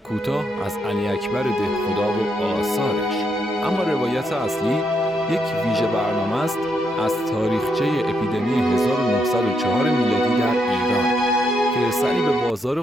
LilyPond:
<<
  \new Staff \with { instrumentName = "Violin section" } { \time 4/4 \key gis \minor \tempo 4 = 58 r4 gis''4 fis''2 | e''2 b'4. r8 | dis''4 fis''4 gis''4. fis''8 | }
  \new Staff \with { instrumentName = "Violin section" } { \time 4/4 \key gis \minor <gis' b'>1 | <g' b'>1 | <fis' b'>1 | }
  \new Staff \with { instrumentName = "Cello section" } { \time 4/4 \key gis \minor b'8 ais'8 gis'8 fis'8 dis'2 | g'4 b'8 fis'8 g'8 e'8 fis'8 g'8 | gis'8 fis'8 dis'4 b'4 gis'4 | }
  \new Staff \with { instrumentName = "Viola section" } { \clef bass \time 4/4 \key gis \minor gis1 | e1 | b1 | }
>>